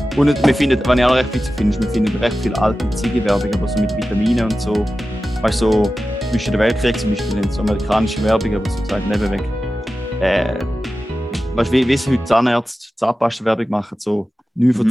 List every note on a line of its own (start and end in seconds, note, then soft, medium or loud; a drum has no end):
0.00 0.37 E5 loud
0.11 0.29 C#2 loud
0.11 0.30 G#3 medium
0.11 0.30 C#4 medium
0.11 0.20 C#4 medium
0.11 0.30 E4 medium
0.11 0.30 F#4 medium
0.11 snare loud
0.11 closed hi-hat medium
0.24 0.32 G#3 medium
0.35 0.53 C#2 loud
0.35 0.54 G#3 medium
0.35 0.45 G#3 medium
0.35 0.54 C#4 medium
0.35 0.54 E4 medium
0.35 0.54 G#4 medium
0.35 1.32 C#5 loud
0.35 open hi-hat medium
0.48 0.57 G#3 medium
0.48 closed hi-hat soft
0.60 0.77 C#2 loud
0.60 0.79 G#3 medium
0.60 0.69 G#3 medium
0.60 0.79 C#4 medium
0.60 0.79 E4 medium
0.60 0.79 G#4 medium
0.60 closed hi-hat medium
0.73 0.81 G#3 medium
0.84 1.02 C#2 loud
0.84 1.03 G#3 medium
0.84 1.03 C#4 medium
0.84 0.93 C#4 medium
0.84 1.03 E4 medium
0.84 1.03 G#4 loud
0.84 kick loud
0.84 closed hi-hat medium
0.97 1.06 G#3 medium
0.97 closed hi-hat medium
1.09 1.26 C#2 loud
1.09 1.27 G#3 loud
1.09 1.27 C#4 loud
1.09 1.18 C#4 medium
1.09 1.27 E4 loud
1.09 1.27 G#4 loud
1.09 snare loud
1.09 closed hi-hat medium
1.21 1.30 G#3 medium
1.33 1.50 C#2 loud
1.33 1.52 G#3 medium
1.33 1.52 C#4 medium
1.33 1.52 E4 medium
1.33 1.52 G#4 medium
1.33 1.44 B4 medium
1.33 1.42 G#6 loud
1.33 kick medium
1.33 open hi-hat medium
1.46 1.54 G#5 medium
1.46 closed hi-hat medium
1.57 1.75 B1 loud
1.57 1.76 F#3 medium
1.57 1.66 F#3 medium
1.57 1.76 B3 medium
1.57 1.76 D#4 medium
1.57 1.76 F#4 loud
1.57 2.08 A#4 loud
1.57 kick loud
1.57 closed hi-hat medium
1.70 1.79 F#3 medium
1.82 1.99 B1 medium
1.82 2.01 F#3 medium
1.82 2.01 B3 medium
1.82 1.91 B3 medium
1.82 2.01 D#4 medium
1.82 2.01 F#4 medium
1.82 closed hi-hat medium
1.94 2.03 F#3 medium
1.94 closed hi-hat medium
2.06 2.24 B1 medium
2.06 2.25 F#3 medium
2.06 2.25 B3 medium
2.06 2.15 B3 medium
2.06 2.25 D#4 medium
2.06 2.54 G#4 medium
2.06 2.25 G#4 medium
2.06 snare loud
2.06 closed hi-hat medium
2.19 2.27 F#3 medium
2.31 2.48 B1 loud
2.31 2.49 F#3 medium
2.31 2.40 F#3 medium
2.31 2.49 B3 medium
2.31 2.49 D#4 medium
2.31 2.49 F#4 medium
2.31 open hi-hat medium
2.43 2.52 F#3 medium
2.43 closed hi-hat soft
2.55 2.72 B1 loud
2.55 2.74 F#3 medium
2.55 2.64 F#3 medium
2.55 2.74 B3 medium
2.55 2.74 D#4 medium
2.55 2.93 F#4 medium
2.55 2.74 F#4 medium
2.55 closed hi-hat medium
2.68 2.76 F#3 medium
2.80 2.97 B1 loud
2.80 2.98 F#3 loud
2.80 2.98 B3 medium
2.80 2.88 B3 medium
2.80 2.98 D#4 medium
2.80 2.98 G#4 loud
2.80 kick medium
2.80 closed hi-hat medium
2.92 3.01 F#3 medium
2.92 3.28 A#4 loud
2.92 closed hi-hat medium
3.04 3.21 B1 loud
3.04 3.23 F#3 medium
3.04 3.13 B3 medium
3.04 3.23 B3 medium
3.04 3.23 D#4 medium
3.04 3.23 F#4 loud
3.04 snare loud
3.04 closed hi-hat medium
3.16 3.25 F#3 medium
3.28 3.46 B1 medium
3.28 3.47 F#3 medium
3.28 3.47 B3 medium
3.28 3.47 D#4 medium
3.28 3.47 G#4 medium
3.28 3.51 B4 medium
3.28 3.37 F#6 medium
3.28 open hi-hat medium
3.41 3.49 F#5 medium
3.41 closed hi-hat medium
3.53 3.70 B1 loud
3.53 3.71 F#3 loud
3.53 3.62 F#3 medium
3.53 3.71 B3 medium
3.53 3.71 D#4 medium
3.53 3.71 F#4 loud
3.53 5.20 D#5 loud
3.53 kick loud
3.53 closed hi-hat medium
3.65 3.74 F#3 medium
3.77 3.94 B1 loud
3.77 3.96 F#3 medium
3.77 3.96 B3 medium
3.77 3.86 B3 medium
3.77 3.96 D#4 medium
3.77 3.96 F#4 medium
3.77 closed hi-hat medium
3.89 3.98 F#3 medium
3.89 closed hi-hat medium
4.02 4.19 B1 loud
4.02 4.20 F#3 medium
4.02 4.20 B3 medium
4.02 4.10 B3 medium
4.02 4.20 D#4 medium
4.02 4.20 F#4 medium
4.02 snare loud
4.02 closed hi-hat medium
4.14 4.23 F#3 medium
4.26 4.43 B1 loud
4.26 4.45 F#3 medium
4.26 4.35 F#3 medium
4.26 4.45 B3 medium
4.26 4.45 D#4 medium
4.26 4.45 F#4 loud
4.26 open hi-hat medium
4.38 4.47 F#3 medium
4.38 closed hi-hat soft
4.50 4.68 B1 loud
4.50 4.69 F#3 medium
4.50 4.59 F#3 medium
4.50 4.69 B3 medium
4.50 4.69 D#4 medium
4.50 4.69 F#4 loud
4.50 closed hi-hat medium
4.63 4.71 F#3 medium
4.75 4.92 B1 medium
4.75 4.93 F#3 loud
4.75 4.93 B3 loud
4.75 4.84 B3 medium
4.75 4.93 D#4 loud
4.75 4.93 F#4 loud
4.75 kick medium
4.75 closed hi-hat medium
4.87 4.96 F#3 medium
4.87 closed hi-hat medium
4.99 5.16 B1 loud
4.99 5.18 F#3 loud
4.99 5.08 B3 medium
4.99 5.18 B3 loud
4.99 5.18 D#4 loud
4.99 5.18 F#4 loud
4.99 snare loud
4.99 closed hi-hat medium
5.11 5.20 F#3 medium
5.24 5.41 B1 medium
5.24 5.42 F#3 medium
5.24 5.42 B3 medium
5.24 5.42 D#4 medium
5.24 5.42 F#4 loud
5.24 5.32 F#6 medium
5.24 kick medium
5.24 open hi-hat medium
5.36 5.44 F#5 medium
5.36 closed hi-hat medium
5.48 5.65 B1 loud
5.48 5.66 A#3 loud
5.48 5.57 A#3 medium
5.48 5.66 B3 medium
5.48 5.66 D#4 medium
5.48 5.66 G#4 loud
5.48 5.99 B4 loud
5.48 kick loud
5.48 closed hi-hat medium
5.60 5.69 A#3 medium
5.72 5.90 B1 medium
5.72 5.91 A#3 medium
5.72 5.91 B3 medium
5.72 5.81 B3 medium
5.72 5.91 D#4 medium
5.72 5.91 G#4 medium
5.72 closed hi-hat medium
5.84 5.93 A#3 medium
5.84 closed hi-hat medium
5.97 6.14 B1 loud
5.97 6.15 A#3 medium
5.97 6.15 B3 medium
5.97 6.05 B3 medium
5.97 6.15 D#4 medium
5.97 6.15 G#4 medium
5.97 6.21 C#5 loud
5.97 snare loud
5.97 closed hi-hat medium
6.09 6.18 A#3 medium
6.21 6.38 B1 loud
6.21 6.40 A#3 medium
6.21 6.30 A#3 medium
6.21 6.40 B3 medium
6.21 6.40 D#4 medium
6.21 6.40 G#4 medium
6.21 6.32 D#5 loud
6.21 open hi-hat medium
6.33 6.42 A#3 medium
6.33 closed hi-hat medium
6.46 6.63 B1 loud
6.46 6.64 A#3 medium
6.46 6.54 A#3 medium
6.46 6.64 B3 medium
6.46 6.64 D#4 medium
6.46 6.64 G#4 medium
6.46 6.96 D#5 loud
6.46 closed hi-hat medium
6.58 6.66 A#3 medium
6.70 6.87 B1 loud
6.70 6.88 A#3 loud
6.70 6.88 B3 medium
6.70 6.79 B3 medium
6.70 6.88 D#4 medium
6.70 6.88 G#4 loud
6.70 kick loud
6.70 closed hi-hat medium
6.82 6.91 A#3 medium
6.82 closed hi-hat medium
6.94 7.12 B1 loud
6.94 7.13 A#3 medium
6.94 7.13 B3 medium
6.94 7.03 B3 medium
6.94 7.13 D#4 medium
6.94 7.13 G#4 loud
6.94 7.20 B4 loud
6.94 snare loud
6.94 closed hi-hat medium
7.07 7.15 A#3 medium
7.19 7.36 B1 medium
7.19 7.37 A#3 medium
7.19 7.37 B3 medium
7.19 7.37 D#4 medium
7.19 7.37 G#4 medium
7.19 8.16 G#4 loud
7.19 7.27 G#5 medium
7.19 open hi-hat medium
7.31 7.40 A#4 medium
7.31 closed hi-hat medium
7.43 7.60 C#2 loud
7.43 7.62 G#3 medium
7.43 7.52 G#3 medium
7.43 7.62 C#4 medium
7.43 7.62 E4 medium
7.43 7.62 G#4 loud
7.43 kick loud
7.43 closed hi-hat medium
7.55 7.64 G#3 medium
7.67 7.85 C#2 medium
7.67 7.86 G#3 medium
7.67 7.86 C#4 medium
7.67 7.76 C#4 medium
7.67 7.86 E4 medium
7.67 7.86 G#4 medium
7.67 kick medium
7.67 closed hi-hat medium
7.80 7.88 G#3 medium
7.80 closed hi-hat medium
7.92 8.09 C#2 loud
7.92 8.10 G#3 medium
7.92 8.10 C#4 medium
7.92 8.01 C#4 medium
7.92 8.10 E4 medium
7.92 8.10 G#4 loud
7.92 snare loud
7.92 closed hi-hat medium
8.04 8.13 G#3 medium
8.16 8.33 C#2 loud
8.16 8.25 G#3 medium
8.16 8.35 G#3 medium
8.16 8.35 C#4 medium
8.16 8.35 E4 medium
8.16 8.35 G#4 medium
8.16 9.10 A#4 medium
8.16 open hi-hat medium
8.29 8.37 G#3 medium
8.29 closed hi-hat soft
8.41 8.58 F#1 loud
8.41 8.49 F#3 medium
8.41 8.59 A#3 medium
8.41 8.59 C#4 medium
8.41 8.59 F#4 medium
8.41 8.59 A#4 medium
8.41 closed hi-hat medium
8.53 8.61 F#3 medium
8.65 8.82 F#1 medium
8.65 8.74 A#3 medium
8.65 8.84 A#3 medium
8.65 8.84 C#4 medium
8.65 8.84 F#4 medium
8.65 8.84 A#4 loud
8.65 kick loud
8.65 closed hi-hat medium
8.77 8.86 F#3 medium
8.77 closed hi-hat medium
8.89 9.07 F#1 loud
8.89 8.98 A#3 medium
8.89 9.08 A#3 loud
8.89 9.08 C#4 loud
8.89 9.08 F#4 loud
8.89 9.08 A#4 loud
8.89 snare loud
8.89 closed hi-hat medium
9.02 9.10 F#3 medium
9.14 9.31 F#1 loud
9.14 9.32 A#3 medium
9.14 9.32 C#4 medium
9.14 9.32 F#4 medium
9.14 9.32 G#4 loud
9.14 9.22 F#6 medium
9.14 kick medium
9.14 open hi-hat medium
9.26 9.35 F#5 medium
9.26 closed hi-hat medium
9.38 9.55 B1 loud
9.38 9.57 B3 medium
9.38 9.57 D#4 medium
9.38 9.57 F#4 medium
9.38 9.44 A#4 loud
9.38 9.57 B4 loud
9.38 kick loud
9.51 9.85 B4 loud
9.63 9.80 B1 medium
9.63 9.81 B3 medium
9.63 9.81 D#4 medium
9.63 9.81 F#4 medium
9.63 9.81 G#4 medium
9.87 10.04 B1 loud
9.87 10.06 B3 medium
9.87 10.06 D#4 medium
9.87 10.06 F#4 medium
9.87 10.06 B4 medium
9.87 snare loud
10.12 10.29 B1 loud
10.12 10.30 B3 medium
10.12 10.30 D#4 medium
10.12 10.30 F#4 medium
10.12 10.30 B4 medium
10.36 10.53 B1 loud
10.36 10.54 B3 medium
10.36 10.54 D#4 medium
10.36 10.54 F#4 medium
10.36 10.70 G#4 loud
10.36 10.54 B4 loud
10.61 10.78 B1 loud
10.61 10.79 B3 medium
10.61 10.79 D#4 medium
10.61 10.79 F#4 medium
10.61 10.79 C#5 medium
10.61 kick medium
10.73 11.11 F#4 medium
10.84 11.02 B1 loud
10.84 11.03 B3 medium
10.84 11.03 D#4 medium
10.84 11.03 F#4 medium
10.84 11.03 G#4 medium
10.84 snare loud
11.09 11.26 D#2 medium
11.09 11.28 B3 medium
11.09 11.28 D#4 medium
11.09 11.28 F#4 medium
11.09 12.33 G#4 medium
11.09 11.28 B4 medium
11.34 11.51 E2 loud
11.34 11.52 B3 medium
11.34 11.52 E4 medium
11.34 11.52 G#4 medium
11.34 11.52 B4 loud
11.34 kick loud
11.58 11.75 E2 loud
11.58 11.76 B3 medium
11.58 11.76 E4 medium
11.58 11.76 G#4 medium
11.58 11.76 B4 medium
11.82 11.99 E2 loud
11.82 12.01 B3 medium
11.82 12.01 E4 medium
11.82 12.01 G#4 medium
11.82 12.01 B4 loud
11.82 snare loud
12.07 12.24 E2 loud
12.07 12.25 B3 medium
12.07 12.25 E4 medium
12.07 12.25 G#4 medium
12.07 12.25 C#5 loud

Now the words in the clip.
Und wir finden, was ich auch recht witzig finde, ist, wir finden recht viele alte Ziege-Werbungen, aber so mit Vitaminen und so. Weißt du, so zwischen den Weltkrieg zum Beispiel, haben so amerikanische Werbungen, aber so gesagt, nebenweg. Äh, weißt du, wie, wie es heute Zahnärzte Zahnpasta-Werbung machen, so 9 von Mhm.